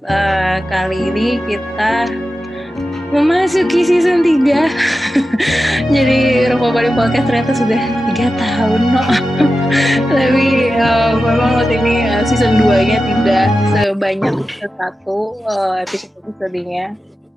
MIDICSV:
0, 0, Header, 1, 6, 480
1, 0, Start_track
1, 0, Key_signature, -6, "minor"
1, 0, Tempo, 899550
1, 44, Time_signature, 3, 2, 24, 8
1, 1003, Tempo, 867052
1, 1963, Tempo, 923077
1, 2923, Tempo, 902256
1, 4843, Tempo, 870827
1, 7472, End_track
2, 0, Start_track
2, 0, Title_t, "Violin section"
2, 0, Program_c, 0, 48
2, 2921, Note_on_c, 0, 75, 57
2, 3614, Note_off_c, 0, 75, 0
2, 3636, Note_on_c, 0, 78, 49
2, 3870, Note_on_c, 0, 80, 55
2, 3872, Note_off_c, 0, 78, 0
2, 4357, Note_off_c, 0, 80, 0
2, 4357, Note_on_c, 0, 78, 55
2, 5085, Note_off_c, 0, 78, 0
2, 5087, Note_on_c, 0, 77, 49
2, 5322, Note_off_c, 0, 77, 0
2, 5328, Note_on_c, 0, 73, 58
2, 5809, Note_off_c, 0, 73, 0
2, 5814, Note_on_c, 0, 75, 55
2, 6285, Note_off_c, 0, 75, 0
2, 6294, Note_on_c, 0, 78, 66
2, 7246, Note_on_c, 0, 80, 74
2, 7248, Note_off_c, 0, 78, 0
2, 7472, Note_off_c, 0, 80, 0
2, 7472, End_track
3, 0, Start_track
3, 0, Title_t, "Viola section"
3, 0, Program_c, 1, 48
3, 44, Note_on_c, 1, 54, 36
3, 44, Note_on_c, 1, 73, 36
3, 1460, Note_off_c, 1, 54, 0
3, 1460, Note_off_c, 1, 73, 0
3, 1478, Note_on_c, 1, 53, 42
3, 1478, Note_on_c, 1, 70, 41
3, 2793, Note_off_c, 1, 53, 0
3, 2793, Note_off_c, 1, 70, 0
3, 2916, Note_on_c, 1, 66, 41
3, 2918, Note_on_c, 1, 61, 41
3, 4333, Note_off_c, 1, 66, 0
3, 4357, Note_on_c, 1, 70, 40
3, 5784, Note_off_c, 1, 61, 0
3, 5807, Note_on_c, 1, 61, 42
3, 7246, Note_on_c, 1, 68, 47
3, 7247, Note_off_c, 1, 70, 0
3, 7472, Note_off_c, 1, 61, 0
3, 7472, Note_off_c, 1, 68, 0
3, 7472, End_track
4, 0, Start_track
4, 0, Title_t, "Harp"
4, 0, Program_c, 2, 46
4, 2921, Note_on_c, 2, 51, 31
4, 3165, Note_on_c, 2, 66, 27
4, 3402, Note_on_c, 2, 58, 29
4, 3637, Note_on_c, 2, 61, 32
4, 3873, Note_on_c, 2, 70, 30
4, 4108, Note_off_c, 2, 66, 0
4, 4114, Note_on_c, 2, 66, 29
4, 4356, Note_on_c, 2, 42, 37
4, 4377, Note_off_c, 2, 51, 0
4, 4843, Note_on_c, 2, 49, 27
4, 5080, Note_off_c, 2, 61, 0
4, 5087, Note_on_c, 2, 61, 33
4, 5320, Note_off_c, 2, 70, 0
4, 5327, Note_on_c, 2, 70, 31
4, 5499, Note_off_c, 2, 58, 0
4, 5565, Note_on_c, 2, 65, 29
4, 5812, Note_on_c, 2, 51, 38
4, 5827, Note_off_c, 2, 42, 0
4, 5827, Note_off_c, 2, 65, 0
4, 5828, Note_off_c, 2, 49, 0
4, 6051, Note_on_c, 2, 63, 32
4, 6238, Note_off_c, 2, 66, 0
4, 6290, Note_on_c, 2, 58, 32
4, 6523, Note_off_c, 2, 61, 0
4, 6530, Note_on_c, 2, 61, 32
4, 6763, Note_off_c, 2, 70, 0
4, 6770, Note_on_c, 2, 70, 35
4, 7001, Note_off_c, 2, 63, 0
4, 7008, Note_on_c, 2, 63, 35
4, 7244, Note_on_c, 2, 44, 44
4, 7265, Note_off_c, 2, 58, 0
4, 7266, Note_off_c, 2, 70, 0
4, 7268, Note_off_c, 2, 51, 0
4, 7472, Note_off_c, 2, 44, 0
4, 7472, Note_off_c, 2, 61, 0
4, 7472, Note_off_c, 2, 63, 0
4, 7472, End_track
5, 0, Start_track
5, 0, Title_t, "Felt piano"
5, 0, Program_c, 3, 0
5, 48, Note_on_c, 3, 39, 30
5, 136, Control_c, 3, 64, 127
5, 515, Note_off_c, 3, 39, 0
5, 528, Note_on_c, 3, 58, 25
5, 532, Note_on_c, 3, 61, 24
5, 535, Note_on_c, 3, 66, 27
5, 981, Note_off_c, 3, 58, 0
5, 983, Note_off_c, 3, 61, 0
5, 985, Note_off_c, 3, 66, 0
5, 1007, Note_on_c, 3, 58, 23
5, 1010, Note_on_c, 3, 61, 25
5, 1014, Note_on_c, 3, 66, 28
5, 1462, Note_off_c, 3, 58, 0
5, 1463, Note_off_c, 3, 61, 0
5, 1465, Note_off_c, 3, 66, 0
5, 1488, Note_on_c, 3, 42, 38
5, 1492, Control_c, 3, 64, 0
5, 1571, Control_c, 3, 64, 127
5, 1951, Note_off_c, 3, 42, 0
5, 1967, Note_on_c, 3, 58, 32
5, 1969, Note_on_c, 3, 61, 29
5, 1973, Note_on_c, 3, 65, 32
5, 2415, Note_off_c, 3, 58, 0
5, 2416, Note_off_c, 3, 61, 0
5, 2418, Note_off_c, 3, 65, 0
5, 2436, Note_on_c, 3, 58, 30
5, 2436, Note_on_c, 3, 61, 28
5, 2441, Note_on_c, 3, 65, 31
5, 2902, Note_off_c, 3, 61, 0
5, 2903, Note_off_c, 3, 58, 0
5, 2905, Note_off_c, 3, 65, 0
5, 2928, Note_on_c, 3, 39, 33
5, 2932, Control_c, 3, 64, 0
5, 3005, Control_c, 3, 64, 127
5, 3086, Note_on_c, 3, 46, 26
5, 3242, Note_on_c, 3, 58, 26
5, 3338, Note_off_c, 3, 46, 0
5, 3406, Note_on_c, 3, 66, 29
5, 3494, Note_off_c, 3, 58, 0
5, 3564, Note_on_c, 3, 61, 27
5, 3654, Note_off_c, 3, 66, 0
5, 3720, Note_on_c, 3, 46, 27
5, 3812, Note_off_c, 3, 61, 0
5, 3873, Note_on_c, 3, 58, 28
5, 3971, Note_off_c, 3, 46, 0
5, 4031, Note_on_c, 3, 59, 25
5, 4129, Note_off_c, 3, 58, 0
5, 4194, Note_off_c, 3, 59, 0
5, 4199, Note_on_c, 3, 58, 29
5, 4339, Note_off_c, 3, 39, 0
5, 4360, Note_off_c, 3, 58, 0
5, 4365, Note_on_c, 3, 42, 33
5, 4367, Control_c, 3, 64, 0
5, 4457, Control_c, 3, 64, 127
5, 4530, Note_on_c, 3, 49, 26
5, 4694, Note_on_c, 3, 58, 26
5, 4784, Note_off_c, 3, 49, 0
5, 4853, Note_on_c, 3, 66, 32
5, 4946, Note_off_c, 3, 58, 0
5, 5016, Note_on_c, 3, 61, 28
5, 5107, Note_off_c, 3, 66, 0
5, 5183, Note_on_c, 3, 49, 30
5, 5268, Note_off_c, 3, 61, 0
5, 5333, Note_on_c, 3, 58, 30
5, 5431, Note_off_c, 3, 49, 0
5, 5500, Note_on_c, 3, 59, 27
5, 5586, Note_off_c, 3, 58, 0
5, 5654, Note_off_c, 3, 59, 0
5, 5657, Note_on_c, 3, 58, 32
5, 5790, Note_off_c, 3, 42, 0
5, 5814, Note_off_c, 3, 58, 0
5, 5819, Control_c, 3, 64, 0
5, 5819, Note_on_c, 3, 39, 35
5, 5904, Control_c, 3, 64, 127
5, 5979, Note_on_c, 3, 46, 29
5, 6140, Note_on_c, 3, 58, 29
5, 6232, Note_off_c, 3, 46, 0
5, 6300, Note_on_c, 3, 63, 34
5, 6391, Note_off_c, 3, 58, 0
5, 6460, Note_on_c, 3, 61, 29
5, 6551, Note_off_c, 3, 63, 0
5, 6614, Note_on_c, 3, 46, 32
5, 6712, Note_off_c, 3, 61, 0
5, 6775, Note_on_c, 3, 58, 31
5, 6868, Note_off_c, 3, 46, 0
5, 6935, Note_on_c, 3, 59, 29
5, 7028, Note_off_c, 3, 58, 0
5, 7092, Note_off_c, 3, 59, 0
5, 7093, Note_on_c, 3, 58, 31
5, 7231, Note_off_c, 3, 39, 0
5, 7247, Note_on_c, 3, 44, 39
5, 7249, Note_off_c, 3, 58, 0
5, 7257, Control_c, 3, 64, 0
5, 7356, Control_c, 3, 64, 127
5, 7406, Note_on_c, 3, 51, 34
5, 7472, Note_off_c, 3, 44, 0
5, 7472, Note_off_c, 3, 51, 0
5, 7472, End_track
6, 0, Start_track
6, 0, Title_t, "Cello section"
6, 0, Program_c, 4, 48
6, 2922, Note_on_c, 4, 39, 40
6, 4336, Note_off_c, 4, 39, 0
6, 4359, Note_on_c, 4, 42, 38
6, 5787, Note_off_c, 4, 42, 0
6, 5814, Note_on_c, 4, 39, 44
6, 7246, Note_on_c, 4, 44, 50
6, 7250, Note_off_c, 4, 39, 0
6, 7472, Note_off_c, 4, 44, 0
6, 7472, End_track
0, 0, End_of_file